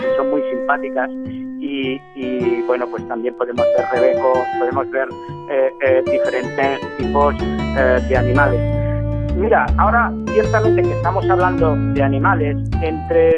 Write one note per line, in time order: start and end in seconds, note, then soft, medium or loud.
0.00 1.66 C4 loud
0.10 0.64 D2 medium
1.25 1.80 A2 medium
1.83 2.37 D3 medium
1.83 2.39 F#4 soft
2.22 2.41 D4 soft
2.40 2.94 G3 medium
2.40 2.98 B3 medium
2.40 3.93 F4 soft
2.40 3.76 G4 medium
2.40 3.57 B4 soft
2.98 3.52 B3 medium
3.56 4.10 D2 medium
3.56 3.76 D5 loud
3.78 3.96 G4 loud
3.95 4.52 F4 soft
3.95 4.14 D5 loud
4.13 4.67 B3 medium
4.13 4.33 G4 medium
4.34 4.66 G4 loud
4.53 4.69 F4 medium
4.71 5.25 G#2 medium
4.71 5.85 F4 medium
5.11 6.06 B4 medium
5.28 5.82 D3 medium
5.86 6.39 G#2 medium
5.86 6.43 F4 medium
6.06 6.25 D5 loud
6.24 7.24 D4 soft
6.24 6.44 B4 loud
6.43 6.97 D3 medium
6.43 6.63 A4 loud
6.63 6.82 B4 loud
6.82 7.01 A4 loud
6.99 7.36 D2 loud
6.99 7.54 D2 medium
6.99 7.21 F#4 loud
7.21 7.39 E4 medium
7.39 8.11 D2 loud
7.39 7.58 D3 medium
7.39 7.59 F#4 medium
7.58 8.12 D3 medium
7.58 7.77 E4 loud
7.78 7.97 D4 medium
7.97 8.16 B3 loud
8.14 9.26 A1 loud
8.14 8.69 A2 medium
8.14 8.34 D4 loud
8.35 9.49 D4 loud
8.54 8.72 D3 soft
8.73 9.11 D3 medium
9.12 9.85 D3 medium
9.29 9.66 D2 loud
9.29 9.83 D2 medium
9.68 10.40 D2 loud
9.68 10.27 A4 medium
9.87 10.40 D3 medium
10.27 10.45 C5 loud
10.43 11.55 A1 loud
10.43 10.98 A2 medium
10.43 10.64 A4 medium
10.64 10.83 F4 loud
10.83 11.00 D3 soft
10.83 11.02 C5 loud
11.01 11.55 D3 medium
11.01 11.22 A4 medium
11.22 11.40 F4 loud
11.40 12.54 C#4 loud
11.58 11.95 A1 loud
11.58 12.13 A2 medium
11.96 12.69 A1 loud
12.72 13.32 E2 loud
12.72 13.27 A2 medium
12.72 13.30 G4 medium
13.13 13.32 E4 soft